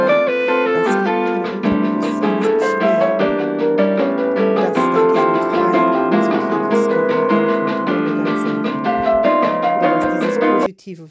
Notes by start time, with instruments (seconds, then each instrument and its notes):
Already playing: nylon-string guitar C4 F4 A4
0.07 upright bass D2, nylon-string guitar D3, alto saxophone D5, kick, cross-stick, snare
0.26 upright bass D2, alto saxophone B4, snare
0.47 nylon-string guitar C4 F4 A4, snare
0.66 upright bass A1, alto saxophone A4, kick, snare
0.85 upright bass G1, nylon-string guitar G3 B3 F4 A4, alto saxophone G4, kick, cross-stick, snare
1.05 nylon-string guitar B3 F4 A4, alto saxophone F4, snare
1.25 snare
1.44 kick, cross-stick, snare
1.63 upright bass C2, nylon-string guitar C3 G3 A3 E4, grand piano E3 A3 D4, kick, snare
1.82 upright bass C2, snare
2.03 cross-stick, snare
2.22 upright bass G2, nylon-string guitar G3 A3 E4, grand piano G#4, kick, snare
2.41 upright bass G2, nylon-string guitar G2, grand piano A4, kick, cross-stick, snare
2.61 grand piano C5, snare
2.80 nylon-string guitar G3 A3 E4, grand piano E5, snare
3.00 grand piano C#5, kick, snare
3.19 upright bass E2, nylon-string guitar E3 A#3 D4 G4, grand piano G3 A#3 D4 D5, kick, cross-stick, snare
3.38 upright bass E2, grand piano F#4, snare
3.58 grand piano A#4, snare
3.78 upright bass A#1, nylon-string guitar G3 C#4 E4, grand piano D5, kick, snare
3.97 upright bass A1, nylon-string guitar A2, grand piano G3 B3 C#4 C#5, kick, cross-stick, snare
4.17 grand piano B4, snare
4.36 nylon-string guitar G3 C#4 E4, grand piano A4, snare
4.56 grand piano G#4, kick, cross-stick, snare
4.75 upright bass D2, nylon-string guitar D3 F3 C4 E4, grand piano F3 C4 E4 G4, kick, snare
4.93 upright bass D2, grand piano A4, snare
5.14 nylon-string guitar F3 C4 E4, grand piano G4, cross-stick, snare
5.34 upright bass A1, grand piano E4, kick, snare
5.53 upright bass A1, nylon-string guitar A2, grand piano F4, kick, cross-stick, snare
5.72 grand piano F3 C4 E4, nylon-string guitar F3 C4 E4, snare
5.92 grand piano G4, snare
6.11 nylon-string guitar G#3 A#3 E4, grand piano F4, kick, snare
6.31 upright bass C2, nylon-string guitar C3, grand piano G#3 A#3 E4 F#4, kick, cross-stick, snare
6.49 upright bass C2, grand piano G#4, snare
6.70 nylon-string guitar G#3 A#3 E4, grand piano A#4, snare
6.89 upright bass G#1, grand piano B4, kick, snare
7.09 upright bass G#1, nylon-string guitar C3, grand piano A#4, kick, cross-stick, snare
7.29 nylon-string guitar G#3 A#3 E4, grand piano E4, snare
7.48 snare
7.67 kick, cross-stick, snare
7.86 upright bass F2, nylon-string guitar F3 A3 D4 G4, grand piano G3 A3 D4, kick, snare
8.05 upright bass F2, snare
8.25 nylon-string guitar A3 D4 G4, cross-stick, snare
8.45 upright bass C2, kick, snare
8.64 upright bass C2, nylon-string guitar C3, kick, cross-stick, snare
8.84 nylon-string guitar A3 D4 G4, grand piano F5, snare
9.03 grand piano E5, snare
9.23 nylon-string guitar B3 D#4 F4, grand piano D5, kick, snare
9.42 upright bass C#2, nylon-string guitar C#3, grand piano F3 B3 D#4 D#5, kick, cross-stick, snare
9.62 upright bass C#2, grand piano F5, snare
9.82 nylon-string guitar B3 D#4 F4, grand piano C#5, snare
10.01 upright bass G#1, grand piano C5, kick, snare
10.21 upright bass G#1, nylon-string guitar G#2, grand piano B4, kick, cross-stick, snare
10.36 grand piano A#4
10.40 nylon-string guitar B3 D#4 F4, snare
10.49 grand piano B4
10.60 grand piano C#5, snare